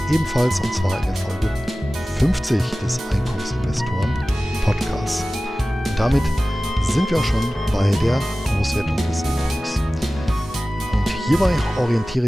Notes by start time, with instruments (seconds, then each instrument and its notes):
Already playing: fingered electric bass F#1, tine electric piano G#3 E4 F#4 B4, flute B5
0.00 clean electric guitar B3 E4 G#4 B4, closed hi-hat
0.12 muted clean electric guitar stroke, closed hi-hat
0.25 clean electric guitar B3 E4 G#4 B4, closed hi-hat
0.38 clean electric guitar B3 E4 G#4 B4, snare, closed hi-hat
0.51 fingered electric bass F#2, tine electric piano G#3 E4 F#4 G#4, muted clean electric guitar stroke, closed hi-hat
0.63 muted fingered electric bass stroke, snare
0.76 fingered electric bass F#2, muted clean electric guitar stroke, closed hi-hat
0.89 clean electric guitar B3 E4 G#4 B4, flute G#5, closed hi-hat
1.03 fingered electric bass F#2, tine electric piano G#3 E4 F#4 C#5, flute F#5, muted clean electric guitar stroke, kick, closed hi-hat
1.16 flute E5, muted clean electric guitar stroke, closed hi-hat
1.29 clean electric guitar B3 E4 G#4 B4, closed hi-hat
1.42 fingered electric bass B1, clean electric guitar B3 E4 G#4 B4, flute E5, kick, closed hi-hat
1.55 muted clean electric guitar stroke, closed hi-hat
1.68 muted clean electric guitar stroke, snare
1.81 fingered electric bass C#2, muted clean electric guitar stroke
1.94 fingered electric bass E1, clean electric guitar B3 E4 G#4 B4, flute D#5, closed hi-hat
2.06 fingered electric bass F#1, clean electric guitar B3 E4 G#4 B4, closed hi-hat
2.20 fingered electric bass B1, tine electric piano A3 D#4 F#4 B4, muted clean electric guitar stroke, kick, closed hi-hat
2.33 clean electric guitar A3 D#4 F#4 B4, closed hi-hat
2.46 clean electric guitar A3 D#4 F#4 B4, closed hi-hat
2.59 fingered electric bass B2, tine electric piano A3 D#4 F#4 B4, muted clean electric guitar stroke, closed hi-hat
2.72 muted fingered electric bass stroke, snare
2.85 fingered electric bass B2, muted clean electric guitar stroke
2.98 clean electric guitar A3 D#4 F#4 B4, closed hi-hat
3.11 fingered electric bass B2, tine electric piano A3 D#4 F#4 B4, kick, snare, closed hi-hat
3.25 muted clean electric guitar stroke, snare
3.38 clean electric guitar A3 D#4 F#4 B4, snare
3.51 fingered electric bass B1, clean electric guitar A3 D#4 F#4 B4
3.64 muted clean electric guitar stroke, high tom
3.76 flute B5, muted clean electric guitar stroke, mid tom
3.89 muted clean electric guitar stroke
4.01 fingered electric bass C#2, clean electric guitar A3 D#4 F#4 B4, floor tom
4.15 clean electric guitar A3 D#4 F#4 B4, floor tom
4.22 flute G5
4.27 fingered electric bass F#1, clean electric guitar A3 E4 G#4 C#5, tine electric piano E4 F#4 G#4 A4, flute G#5, kick, crash, muted conga
4.40 muted clean electric guitar stroke
4.53 clean electric guitar A3 E4 G#4 C#5, closed hi-hat, muted conga, high conga
4.66 fingered electric bass G#1, clean electric guitar A3 E4 G#4 C#5
4.80 fingered electric bass A1, tine electric piano E4 F#4 G#4 A4, flute F#5, muted clean electric guitar stroke, snare, closed hi-hat
4.93 muted clean electric guitar stroke, high conga
5.06 fingered electric bass F#1, clean electric guitar A3 E4 G#4 C#5, open hi-hat, muted conga, low conga
5.19 tine electric piano G#3 E4 F#4 A4, clean electric guitar A3 E4 G#4 C#5, low conga
5.32 flute G#5, muted clean electric guitar stroke, closed hi-hat, muted conga, high conga
5.46 tine electric piano E4 F#4 G#4 A4, muted clean electric guitar stroke
5.59 fingered electric bass B1, clean electric guitar A3 E4 G#4 C#5, flute G5, kick, closed hi-hat, muted conga, high conga
5.72 muted clean electric guitar stroke
5.85 fingered electric bass A1, tine electric piano A3 C#4 G4 B4, snare, closed hi-hat
5.97 tine electric piano A3 C#4 G4 B4, clean electric guitar B3 E4 G4 C#5, high conga
6.10 fingered electric bass D#2, clean electric guitar B3 E4 G4 C#5, flute B5, kick, open hi-hat, muted conga, low conga
6.23 muted clean electric guitar stroke
6.37 fingered electric bass G#1, tine electric piano A3 F#4 G#4 C5, clean electric guitar C4 F#4 A4 D#5, flute C6, kick, closed hi-hat, muted conga
6.50 muted clean electric guitar stroke
6.62 clean electric guitar C4 F#4 A4 D#5, closed hi-hat, muted conga, high conga
6.77 fingered electric bass A1, clean electric guitar C4 F#4 A4 D#5, kick
6.89 tine electric piano A3 F#4 G#4 C5, muted clean electric guitar stroke, snare, closed hi-hat
7.01 muted clean electric guitar stroke, high conga
7.15 fingered electric bass A1, clean electric guitar C4 F#4 A4 D#5, open hi-hat, muted conga, low conga
7.27 tine electric piano A3 F#4 G#4 C5, clean electric guitar C4 F#4 A4 D#5, kick, snare, low conga
7.41 muted clean electric guitar stroke, closed hi-hat, muted conga, high conga
7.54 fingered electric bass G#1, tine electric piano A3 F#4 G#4 D5, muted clean electric guitar stroke
7.62 tine electric piano D#5
7.67 fingered electric bass G#2, clean electric guitar C4 F#4 A4 D#5, kick, closed hi-hat, muted conga, high conga
7.81 muted clean electric guitar stroke
7.93 fingered electric bass D#2, flute C6, muted clean electric guitar stroke, snare, closed hi-hat
8.07 tine electric piano A3 F#4 G#4 D#5, muted clean electric guitar stroke, high conga
8.18 fingered electric bass G#1, clean electric guitar C4 F#4 A4 D#5, open hi-hat, muted conga, low conga
8.34 muted clean electric guitar stroke
8.44 fingered electric bass C#2, string machine C#3 E3 B3 D#5, tine electric piano B3 D#4 E4 C#5, clean electric guitar B3 E4, flute G#5, kick, closed hi-hat
8.48 clean electric guitar G#4 D#5
8.60 muted clean electric guitar stroke
8.70 clean electric guitar B3 E4 G#4, closed hi-hat, high conga
8.74 clean electric guitar D#5
8.86 fingered electric bass D#2, clean electric guitar B3 E4 G#4 D#5
8.97 fingered electric bass E2, tine electric piano B3 D#4 E4 G#4, flute F#5, muted clean electric guitar stroke, snare, closed hi-hat, muted conga
9.09 muted clean electric guitar stroke, high conga
9.24 fingered electric bass C#2, clean electric guitar B3 E4 G#4 D#5, open hi-hat, muted conga, low conga
9.36 tine electric piano B3 D#4 E4 C#5, clean electric guitar B3 E4 G#4 D#5, snare, low conga
9.49 flute G#5, muted clean electric guitar stroke, closed hi-hat, high conga
9.62 tine electric piano B3 D#4 E4 C#5, clean electric guitar B3 E4 G#4 D#5
9.75 fingered electric bass D#2, clean electric guitar B3 E4 G#4 D#5, kick, closed hi-hat, muted conga, high conga
9.89 muted clean electric guitar stroke
10.02 fingered electric bass C#2, muted clean electric guitar stroke, snare, closed hi-hat
10.15 tine electric piano B3 D#4 E4 C#5, muted clean electric guitar stroke, high conga
10.27 fingered electric bass G#1, tine electric piano G#3 D#4 F#4 B4, string machine G#3 D#4 F#4 B4, clean electric guitar B3 F#4 G#4 D#5, flute C#6, kick, open hi-hat, muted conga, low conga
10.41 muted clean electric guitar stroke
10.48 flute C#6
10.54 fingered electric bass G#1, clean electric guitar B3 F#4 G#4 D#5, flute B5, closed hi-hat, muted conga
10.67 muted clean electric guitar stroke
10.78 clean electric guitar B3 F#4 G#4 D#5, closed hi-hat, high conga
10.93 fingered electric bass G#1, clean electric guitar B3 F#4 G#4 D#5, kick
11.05 tine electric piano G#3 D#4 F#4 B4, muted clean electric guitar stroke, snare, closed hi-hat, muted conga
11.17 muted clean electric guitar stroke, high conga
11.31 fingered electric bass F#1, clean electric guitar B3 F#4 G#4 D#5, open hi-hat, muted conga, low conga
11.44 tine electric piano G#3 D#4 F#4 B4, clean electric guitar B3 F#4 G#4 D#5, kick, snare, low conga
11.57 fingered electric bass G#1, tine electric piano G#3 D#4 F#4 B4, horn section G#3 B3 F#4 B4, clean electric guitar B3 F#4 G#4 D#5, kick, snare, crash
12.11 string machine A3 B3 E4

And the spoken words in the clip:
ebenfalls und zwar in der Folge 50 des Einkommensinvestoren Podcasts. Und damit sind wir auch schon bei der Auswertung des Depots. Und hierbei orientiere